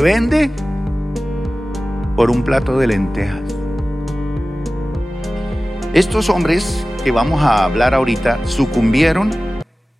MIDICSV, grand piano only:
0, 0, Header, 1, 2, 480
1, 0, Start_track
1, 0, Tempo, 582524
1, 238, Time_signature, 4, 2, 24, 8
1, 7931, End_track
2, 0, Start_track
2, 0, Title_t, "Grand piano"
2, 0, Program_c, 0, 0
2, 0, Control_c, 0, 64, 127
2, 0, Note_on_c, 0, 50, 65
2, 0, Note_on_c, 0, 56, 62
2, 0, Note_on_c, 0, 58, 72
2, 226, Note_off_c, 0, 58, 0
2, 238, Note_off_c, 0, 50, 0
2, 238, Note_on_c, 0, 50, 68
2, 247, Control_c, 0, 64, 0
2, 248, Note_off_c, 0, 56, 0
2, 375, Note_off_c, 0, 50, 0
2, 406, Control_c, 0, 64, 127
2, 472, Note_on_c, 0, 55, 67
2, 612, Note_off_c, 0, 55, 0
2, 715, Note_on_c, 0, 50, 68
2, 944, Note_off_c, 0, 50, 0
2, 951, Note_on_c, 0, 58, 91
2, 1091, Note_off_c, 0, 58, 0
2, 1195, Note_on_c, 0, 50, 74
2, 1424, Note_off_c, 0, 50, 0
2, 1433, Note_on_c, 0, 55, 68
2, 1572, Note_off_c, 0, 55, 0
2, 1678, Note_on_c, 0, 50, 66
2, 1906, Note_off_c, 0, 50, 0
2, 1920, Note_on_c, 0, 58, 72
2, 2147, Note_off_c, 0, 58, 0
2, 2158, Note_on_c, 0, 50, 71
2, 2295, Note_off_c, 0, 50, 0
2, 2398, Note_on_c, 0, 55, 67
2, 2535, Note_off_c, 0, 55, 0
2, 2638, Note_on_c, 0, 50, 71
2, 2866, Note_off_c, 0, 50, 0
2, 2876, Note_on_c, 0, 58, 66
2, 3105, Note_off_c, 0, 58, 0
2, 3120, Note_on_c, 0, 50, 73
2, 3256, Note_off_c, 0, 50, 0
2, 3357, Note_on_c, 0, 50, 89
2, 3586, Note_off_c, 0, 50, 0
2, 3595, Note_on_c, 0, 53, 70
2, 3825, Note_off_c, 0, 53, 0
2, 3835, Note_on_c, 0, 58, 69
2, 4065, Note_off_c, 0, 58, 0
2, 4069, Note_on_c, 0, 53, 73
2, 4089, Control_c, 0, 64, 0
2, 4210, Note_off_c, 0, 53, 0
2, 4227, Control_c, 0, 64, 127
2, 4308, Note_on_c, 0, 56, 65
2, 4450, Note_off_c, 0, 56, 0
2, 4548, Note_on_c, 0, 53, 63
2, 4781, Note_off_c, 0, 53, 0
2, 4794, Note_on_c, 0, 65, 89
2, 5024, Note_off_c, 0, 65, 0
2, 5028, Note_on_c, 0, 53, 75
2, 5261, Note_off_c, 0, 53, 0
2, 5275, Note_on_c, 0, 56, 65
2, 5413, Note_off_c, 0, 56, 0
2, 5511, Note_on_c, 0, 53, 68
2, 5742, Note_off_c, 0, 53, 0
2, 5756, Note_on_c, 0, 60, 73
2, 5985, Note_off_c, 0, 60, 0
2, 5995, Note_on_c, 0, 53, 72
2, 6133, Note_off_c, 0, 53, 0
2, 6234, Note_on_c, 0, 56, 69
2, 6373, Note_off_c, 0, 56, 0
2, 6478, Note_on_c, 0, 53, 73
2, 6706, Note_off_c, 0, 53, 0
2, 6714, Note_on_c, 0, 60, 67
2, 6944, Note_off_c, 0, 60, 0
2, 6957, Note_on_c, 0, 53, 78
2, 7094, Note_off_c, 0, 53, 0
2, 7194, Note_on_c, 0, 56, 67
2, 7333, Note_off_c, 0, 56, 0
2, 7437, Note_on_c, 0, 53, 66
2, 7665, Note_off_c, 0, 53, 0
2, 7669, Note_on_c, 0, 65, 94
2, 7902, Note_off_c, 0, 65, 0
2, 7929, Control_c, 0, 64, 0
2, 7931, End_track
0, 0, End_of_file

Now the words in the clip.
vende por un plato de lentejas. Estos hombres que vamos a hablar ahorita sucumbieron,